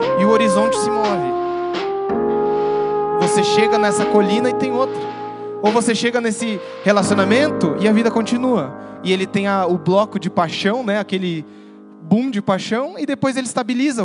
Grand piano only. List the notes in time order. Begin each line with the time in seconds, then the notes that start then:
Already playing: G#3 C4 C#4 D#4 F4
2.09 G#3 A#3 C#4 F4
3.96 A#3 C4 D#4
5.04 G#4
5.66 A#4
6.40 C5
7.00 G#2 D#3
7.05 G3 A#3
7.11 C4